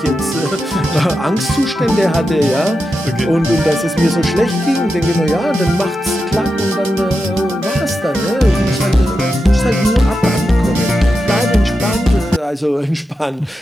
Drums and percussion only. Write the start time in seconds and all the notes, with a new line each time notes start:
0.06 closed hi-hat, low conga
0.19 closed hi-hat, high conga
0.31 open hi-hat
0.59 closed hi-hat
0.70 closed hi-hat, high conga
0.84 open hi-hat, low conga
0.97 closed hi-hat
1.09 closed hi-hat, high conga
1.36 open hi-hat
1.49 high conga, low conga
1.62 closed hi-hat
1.88 open hi-hat, high conga
2.02 closed hi-hat
2.14 closed hi-hat, low conga
2.27 closed hi-hat, high conga
2.42 open hi-hat
2.66 closed hi-hat
2.80 closed hi-hat, high conga
2.92 open hi-hat, low conga
3.07 closed hi-hat
3.19 closed hi-hat, high conga
3.44 open hi-hat
3.58 high conga, low conga
3.72 closed hi-hat
3.97 open hi-hat, high conga
4.10 closed hi-hat
4.23 closed hi-hat, low conga
4.36 closed hi-hat, high conga
4.50 open hi-hat
4.75 closed hi-hat
4.89 closed hi-hat, high conga
5.02 open hi-hat, low conga
5.14 closed hi-hat
5.28 closed hi-hat, high conga
5.54 open hi-hat
5.67 high conga, low conga
5.80 closed hi-hat
6.06 open hi-hat, high conga
6.19 closed hi-hat
6.32 closed hi-hat, low conga
6.46 closed hi-hat, high conga
6.58 open hi-hat
6.71 closed hi-hat
6.85 closed hi-hat
6.97 closed hi-hat, high conga
7.11 open hi-hat, low conga
7.24 closed hi-hat
7.37 closed hi-hat, high conga
7.49 closed hi-hat
7.62 open hi-hat
7.75 closed hi-hat, high conga, low conga
7.89 closed hi-hat
8.15 open hi-hat, high conga
8.28 closed hi-hat
8.41 kick, closed hi-hat, crash, shaker
8.54 high conga, shaker
8.67 open hi-hat, low conga
8.80 closed hi-hat, shaker
8.93 kick, snare, closed hi-hat, shaker
9.06 closed hi-hat, high conga, shaker
9.19 open hi-hat
9.33 closed hi-hat, shaker
9.45 kick, closed hi-hat, high conga, shaker
9.59 shaker
9.72 open hi-hat
9.84 closed hi-hat, high conga, shaker
9.96 kick, snare, closed hi-hat, shaker
10.11 shaker
10.23 open hi-hat, high conga
10.37 closed hi-hat, low conga, shaker
10.49 kick, closed hi-hat, shaker
10.63 high conga, shaker
10.75 open hi-hat, low conga
10.89 closed hi-hat, shaker
11.01 kick, snare, closed hi-hat, shaker
11.14 closed hi-hat, high conga, shaker
11.28 open hi-hat
11.40 closed hi-hat, shaker
11.54 kick, closed hi-hat, high conga, shaker
11.68 shaker
11.80 open hi-hat
11.93 closed hi-hat, high conga, shaker
12.06 kick, snare, closed hi-hat, shaker
12.20 shaker
12.32 open hi-hat, high conga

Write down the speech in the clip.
jetzt äh, Angstzustände hatte, ja, Okay. und, und dass es mir so schlecht ging. Denke ich mir, ja, dann macht's klack und dann äh, war's dann. Ne? Ich muss halt, äh, muss halt nur abwarten können. Bleib entspannt, äh, also entspannt.